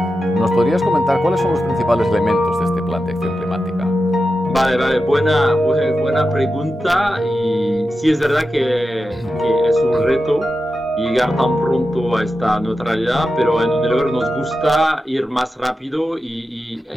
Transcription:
Already playing: F#2 F#3 C#4 C#5 F#5 A#5
0.21 C#4 A#4 G#5
0.36 A#5
0.50 C#4 A#4 B5
0.81 C#3 A#5
1.10 C#4 A#4 F#5
1.24 A#5
1.39 F2 G#5
1.69 G#3 A#5
1.99 A#3 A#4 B5
2.14 A#5
2.28 A#3 A#4 D6
2.60 F3
2.90 A#3 A#4
3.21 F#2 D#6
3.50 F#3
3.82 A#3 A#4
4.13 A#3 A#4 A#5
4.45 D#3
4.78 A#3 A#4 C#5
5.13 G#2 A#4
5.48 D#3 D#5
5.82 B3 G#4 C#5
5.97 D#5
6.12 G#2 F5
6.45 G#3
6.79 B3 G#4
7.15 A#2 A#4
7.52 A#3
7.88 A#3 F#4
8.22 A#2
8.60 A#3
8.99 A#3 F4
9.24 D#2
9.28 D#3 A#3
9.35 F#4
9.39 A#4 A#5
9.76 D#5 D#6
10.09 C#5 C#6
10.25 D#5 D#6
10.41 F5 F6
10.73 D#5 D#6
11.06 C#5 C#6
11.21 D2 B4 B5
11.26 F3 A#3
11.33 G#4
11.38 A#4 A#5
13.11 D#2 D#3
13.19 A#3
13.23 F#4 A#5
13.27 A#4
13.58 D#5 D#6
13.90 C#5 C#6
14.06 D#5 D#6
14.20 F5 F6
14.51 D#5 D#6

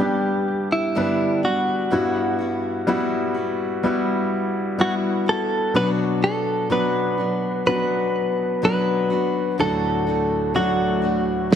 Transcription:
Already playing: G2 D3 G3 G4 A4
0.00 G3 B3 D4 G4
0.72 E4
0.95 G2 D3 G3 B3 D4 G4 B4
1.44 G3 B3 D4 F#4
1.91 G2 G3 B3 E4 F#4
2.39 B3 E4 F#4
2.87 G3 B3 E4 F#4
3.34 B3 E4 F#4
3.83 G3 B3 E4 F#4
4.78 G3 B3 E4 F#4
5.26 B3 E4 F#4 A4
5.74 B2 F#3 B3 D4 F#4 B4
6.22 B3 D4 F#4 A4
6.70 B2 F#3 B3 D4 F#4 B4
7.18 B3 D4 F#4
7.66 F#3 B3 D4 F#4 B4
8.62 B2 F#3 B3 D4 F#4 B4
9.10 B3 D4 F#4
9.58 D2 A2 D3 F#3 A3 D4 F#4 A4
10.07 A3 D4 F#4
10.54 D3 F#3 A3 D4 F#4
11.02 A3 D4 F#4
11.51 D3 F#3 A3

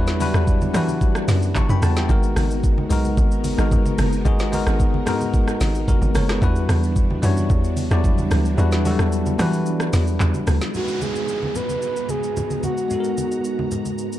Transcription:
Already playing: E2 E3 G3 B3 D4 E4 F#4 B4 C#5 D5
0.07 snare, shaker
0.19 F#3 D4 E4 F#4 B4, open hi-hat, high conga, shaker
0.26 G3
0.34 E2, cross-stick, shaker
0.47 kick, shaker
0.61 high conga, shaker
0.73 E3 G3 D4 E4 F#4 B4, cross-stick, open hi-hat, low conga, shaker
0.88 high conga, shaker
1.01 kick, shaker
1.15 cross-stick, shaker
1.28 F#2, snare, open hi-hat, high conga, shaker
1.42 shaker
1.55 A5 C#6, kick, clap, high conga, low conga, shaker
1.69 F#2 G5 B5, high conga, shaker
1.82 E2 F#5 A5, cross-stick, open hi-hat, high conga, low conga, shaker
1.96 E5 G5, snare, shaker
2.08 G#1 G#3 B3 D#4 F#4 A#4, kick, low conga, shaker
2.23 shaker
2.36 G#1, cross-stick, open hi-hat, high conga, shaker
2.51 shaker
2.64 kick, shaker
2.78 high conga
2.90 B1 G#3 B3 D#4 F#4 A#4, open hi-hat, low conga, shaker
3.04 high conga, shaker
3.17 G#1, kick, shaker
3.32 shaker
3.44 open hi-hat, high conga, shaker
3.58 G#1 G#3 B3 D#4 F#4 A#4, cross-stick, shaker
3.71 kick, high conga, low conga, shaker
3.85 high conga, shaker
3.98 F#1, cross-stick, open hi-hat, high conga, low conga, shaker
4.13 shaker
4.25 G#1 G#3 B3 D#4 F#4 G#4, kick, low conga, shaker
4.39 snare, shaker
4.52 G#3 B3 D#4 F#4 A#4, open hi-hat, high conga, shaker
4.67 G#1, cross-stick, shaker
4.80 kick, shaker
4.94 high conga
5.06 G#2 G#3 B3 D#4 F#4 A#4, cross-stick, open hi-hat, low conga, shaker
5.21 high conga, shaker
5.34 kick, shaker
5.48 cross-stick, shaker
5.60 G#1, snare, open hi-hat, high conga, shaker
5.75 shaker
5.88 F#4 A#4, kick, high conga, low conga, shaker
6.02 G#1, high conga, shaker
6.15 F#1 A#4 C#5, cross-stick, open hi-hat, high conga, low conga, shaker
6.29 G#4 B4, cross-stick, snare, shaker
6.41 E2 E3 G3 B3 D4 E4 F#4 B4, kick, low conga, shaker
6.56 shaker
6.69 E2, cross-stick, open hi-hat, high conga, shaker
6.83 shaker
6.96 kick, shaker
7.10 high conga
7.22 F#2 G3 D4 E4 F#4 C#5, open hi-hat, low conga, shaker
7.37 high conga, shaker
7.50 E2, kick, shaker
7.64 shaker
7.77 open hi-hat, high conga, shaker
7.90 E2 F#3 D4 E4 F#4 D5, cross-stick, shaker
7.97 G3
8.04 kick, high conga, low conga, shaker
8.18 high conga, shaker
8.31 D2, cross-stick, open hi-hat, high conga, low conga, shaker
8.45 shaker
8.57 E2 G3 D4 E4 F#4 B4, low conga, shaker
8.72 snare, shaker
8.84 F#3 D4 E4 F#4 A4, open hi-hat, high conga, shaker
8.91 G3
8.99 E2, cross-stick, shaker
9.12 shaker
9.26 high conga, shaker
9.38 E3 G3 D4 E4 F#4 B4, cross-stick, open hi-hat, low conga, shaker
9.53 shaker
9.66 shaker
9.80 cross-stick, shaker
9.93 E2, snare, open hi-hat, high conga, shaker
10.07 shaker
10.20 E2, clap, high conga, low conga, shaker
10.34 high conga, shaker
10.47 D2, cross-stick, open hi-hat, high conga, low conga, shaker
10.61 snare, shaker
10.72 G#2 G#3 B3 D#4 F#4 A#5, downlifter, low conga, shaker
10.76 F#4 A4
10.84 B4, shaker
11.01 G#4, high conga, shaker
11.16 shaker
11.28 shaker
11.43 high conga
11.55 B4, low conga, shaker
11.69 high conga, shaker
11.82 shaker
11.96 shaker
12.09 G#4, high conga, shaker
12.23 shaker
12.37 high conga, low conga, shaker
12.50 high conga, shaker
12.63 F#4, high conga, low conga, shaker
12.77 shaker
12.88 G#3 B3 D#4, low conga, shaker
12.92 F#4 A4
13.00 A#4, shaker
13.17 high conga, shaker
13.32 shaker
13.45 shaker
13.59 high conga
13.71 low conga, shaker
13.85 high conga, shaker
13.98 shaker
14.13 shaker

